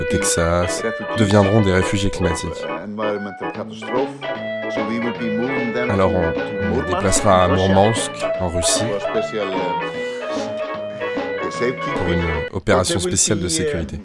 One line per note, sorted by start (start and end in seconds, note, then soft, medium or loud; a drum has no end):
0.00 0.32 B4 medium
0.20 0.28 E3 medium
0.20 0.28 D4 medium
0.20 0.28 F#4 medium
0.20 0.28 G#4 medium
0.20 0.28 B4 medium
0.38 0.45 D5 medium
0.61 0.65 G#4 medium
0.61 0.65 B4 medium
0.61 0.75 E5 medium
0.67 0.74 E3 medium
0.67 0.74 D4 medium
0.67 0.75 F#4 medium
0.67 0.75 G#4 medium
0.67 0.75 B4 medium
0.79 1.53 D5 medium
1.01 1.05 G#4 medium
1.01 1.05 B4 medium
1.08 1.15 E3 medium
1.08 1.15 D4 medium
1.08 1.15 F#4 medium
1.08 1.15 G#4 medium
1.08 1.15 B4 medium
1.42 1.48 E3 medium
1.42 1.48 D4 medium
1.42 1.49 F#4 medium
1.42 1.49 G#4 medium
1.42 1.49 B4 medium
1.42 1.56 D5 medium
1.59 1.83 B4 medium
1.81 1.88 E3 medium
1.81 1.88 D4 medium
1.81 1.88 F#4 medium
1.81 1.88 G#4 medium
1.81 1.89 B4 medium
1.85 2.23 B4 medium
2.21 2.25 G#4 medium
2.21 2.62 B4 medium
2.21 2.25 C#5 medium
2.29 2.35 E3 medium
2.29 2.35 D4 medium
2.29 2.35 F#4 medium
2.29 2.35 G#4 medium
2.29 2.36 B4 medium
2.62 2.65 G#4 medium
2.62 2.66 B4 medium
2.68 2.75 E3 medium
2.68 2.75 D4 medium
2.68 2.75 F#4 medium
2.68 2.75 G#4 medium
2.68 2.75 B4 medium
3.02 3.09 E3 medium
3.02 3.09 D4 medium
3.02 3.09 F#4 medium
3.02 3.09 G#4 medium
3.02 3.09 B4 medium
3.16 3.41 F#5 medium
3.42 3.49 E3 medium
3.42 3.49 D4 medium
3.42 3.49 F#4 medium
3.42 3.49 G#4 medium
3.42 3.49 B4 medium
3.42 3.55 G#5 medium
3.54 3.94 A2 medium
3.54 kick loud
3.54 closed hi-hat medium
3.81 3.85 G4 medium
3.81 3.86 B4 medium
3.81 closed hi-hat medium
3.87 3.94 C#4 medium
3.87 3.95 E4 medium
3.87 3.95 G4 medium
3.87 3.95 B4 medium
3.95 4.35 C#3 medium
3.95 snare medium
3.95 closed hi-hat medium
4.21 4.25 G4 medium
4.21 4.26 B4 medium
4.21 4.29 E5 medium
4.21 snare soft
4.21 closed hi-hat medium
4.28 4.35 C#4 medium
4.28 4.35 E4 medium
4.28 4.35 G4 medium
4.28 4.35 B4 medium
4.35 4.74 A2 medium
4.35 4.77 E5 medium
4.35 kick loud
4.35 closed hi-hat medium
4.62 4.69 C#4 medium
4.62 4.69 E4 medium
4.62 4.69 G4 medium
4.62 4.69 A4 medium
4.62 closed hi-hat medium
4.75 5.14 F#2 medium
4.75 5.04 C#5 medium
4.75 kick medium
4.75 snare loud
4.75 closed hi-hat medium
5.01 5.08 C#4 medium
5.01 5.09 E4 medium
5.01 5.09 G4 medium
5.01 5.09 B4 medium
5.01 closed hi-hat medium
5.06 5.17 A#4 medium
5.15 5.54 E2 medium
5.15 kick loud
5.15 closed hi-hat medium
5.19 5.42 B4 medium
5.42 5.45 G4 medium
5.42 5.46 B4 medium
5.42 snare soft
5.42 closed hi-hat medium
5.48 5.55 C#4 medium
5.48 5.55 E4 medium
5.48 5.55 G4 medium
5.48 5.86 A4 medium
5.48 5.55 C#5 medium
5.55 5.94 C#2 medium
5.55 snare loud
5.55 closed hi-hat medium
5.82 5.85 G4 medium
5.82 5.86 B4 medium
5.82 closed hi-hat medium
5.87 5.95 C#4 medium
5.87 5.95 E4 medium
5.87 5.95 G4 medium
5.87 6.37 B4 medium
5.87 5.96 C#5 medium
5.95 6.34 B1 medium
5.95 kick loud
5.95 closed hi-hat medium
6.22 6.28 C#4 medium
6.22 6.29 E4 medium
6.22 6.29 G4 medium
6.22 6.29 B4 medium
6.22 closed hi-hat medium
6.35 6.74 A1 medium
6.35 6.74 B4 medium
6.35 kick medium
6.35 snare medium
6.35 closed hi-hat medium
6.62 6.69 C#4 medium
6.62 6.69 E4 medium
6.62 6.69 G4 medium
6.62 6.69 B4 medium
6.62 snare soft
6.62 closed hi-hat medium
6.75 7.14 E1 medium
6.75 kick loud
6.75 closed hi-hat medium
6.79 7.05 D5 medium
7.01 7.05 G#4 medium
7.01 7.05 B4 medium
7.01 closed hi-hat medium
7.06 7.14 D4 medium
7.06 7.15 F#4 medium
7.06 7.15 G#4 soft
7.06 7.15 B4 medium
7.06 7.17 E5 medium
7.15 7.54 F#1 medium
7.15 snare loud
7.15 closed hi-hat medium
7.19 7.70 D5 medium
7.41 7.45 G#4 medium
7.41 7.45 B4 medium
7.41 closed hi-hat medium
7.48 7.55 D4 medium
7.48 7.55 F#4 medium
7.48 7.55 G#4 medium
7.48 7.55 C#5 medium
7.55 7.80 G#1 medium
7.55 kick loud
7.55 closed hi-hat medium
7.70 7.93 C#5 medium
7.82 7.89 D4 medium
7.82 7.89 F#4 medium
7.82 7.89 G#4 medium
7.82 7.96 B4 medium
7.82 7.89 D5 medium
7.82 muted fingered electric bass stroke soft
7.82 closed hi-hat medium
7.94 8.33 A1 medium
7.94 8.22 D5 medium
7.94 kick medium
7.94 snare medium
7.94 closed hi-hat medium
8.21 8.28 D4 medium
8.21 8.28 F#4 medium
8.21 8.28 G#4 medium
8.21 8.29 B4 medium
8.21 8.74 E5 medium
8.21 closed hi-hat medium
8.34 8.73 B1 medium
8.34 kick loud
8.34 snare soft
8.34 closed hi-hat medium
8.62 8.65 G#4 medium
8.62 8.65 B4 medium
8.62 closed hi-hat medium
8.67 8.74 D4 medium
8.67 8.75 F#4 medium
8.67 8.75 G#4 medium
8.67 8.75 B4 medium
8.74 9.13 C#2 medium
8.74 9.02 D5 medium
8.74 snare medium
8.74 closed hi-hat medium
9.00 9.04 G#4 medium
9.00 9.05 B4 medium
9.00 closed hi-hat medium
9.04 9.14 D4 medium
9.04 9.15 F#4 medium
9.04 9.15 G#4 medium
9.04 9.15 B4 medium
9.04 9.15 E5 medium
9.14 9.39 D2 medium
9.14 9.48 E5 medium
9.14 kick loud
9.14 closed hi-hat medium
9.41 9.48 D4 medium
9.41 9.48 F#4 medium
9.41 9.48 G#4 medium
9.41 9.48 B4 medium
9.41 muted fingered electric bass stroke soft
9.41 closed hi-hat medium
9.53 9.93 E2 medium
9.53 9.80 A#4 medium
9.53 kick medium
9.53 snare loud
9.53 closed hi-hat medium
9.80 9.88 D4 medium
9.80 9.88 F#4 medium
9.80 9.88 G#4 medium
9.80 10.21 B4 medium
9.80 9.89 B4 medium
9.80 closed hi-hat medium
9.94 10.33 B2 medium
9.94 kick loud
9.94 snare soft
9.94 closed hi-hat medium
10.22 10.25 A4 medium
10.22 10.25 C#5 medium
10.22 10.59 D#5 medium
10.22 closed hi-hat medium
10.29 10.35 D#4 medium
10.29 10.35 F#4 medium
10.29 10.35 A4 soft
10.29 10.35 C#5 medium
10.34 10.59 A2 medium
10.34 snare medium
10.34 closed hi-hat medium
10.60 10.64 A4 medium
10.60 10.65 C#5 medium
10.60 11.00 D#5 medium
10.60 muted fingered electric bass stroke soft
10.60 snare soft
10.60 closed hi-hat medium
10.68 10.74 D#4 medium
10.68 10.74 F#4 medium
10.68 10.75 A4 medium
10.68 10.75 C#5 medium
10.74 11.13 G#2 medium
10.74 kick loud
10.74 closed hi-hat medium
11.01 11.07 D#4 medium
11.01 11.08 F#4 medium
11.01 11.07 A4 medium
11.01 11.38 B4 medium
11.01 11.08 C#5 medium
11.01 closed hi-hat medium
11.14 11.53 F#2 medium
11.14 kick medium
11.14 snare loud
11.14 closed hi-hat medium
11.38 11.47 D#4 medium
11.38 11.47 F#4 medium
11.38 11.48 A4 medium
11.38 11.77 C#5 medium
11.38 11.48 C#5 medium
11.42 closed hi-hat medium
11.54 11.93 E2 medium
11.54 kick loud
11.54 snare soft
11.54 closed hi-hat medium
11.78 11.84 B4 medium
11.78 11.91 C#5 medium
11.78 closed hi-hat medium
11.82 11.85 C#5 medium
11.82 snare soft
11.87 11.94 E4 medium
11.87 11.94 G4 medium
11.87 11.94 B4 medium
11.87 11.94 C#5 medium
11.92 12.33 C#2 medium
11.92 12.18 B4 medium
11.92 snare loud
11.92 closed hi-hat medium
12.19 12.33 A4 medium
12.19 12.24 B4 medium
12.19 12.24 C#5 medium
12.19 closed hi-hat medium
12.27 12.34 E4 medium
12.27 12.34 G4 medium
12.27 12.34 B4 medium
12.27 12.34 C#5 medium
12.33 12.48 B1 medium
12.33 12.48 B4 medium
12.33 kick loud
12.33 closed hi-hat medium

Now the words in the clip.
au Texas, deviendront des réfugiés climatiques. uh, them Alors on, les déplacera à Mourmansk, en Russie, pour une But opération there will spéciale de be, sécurité.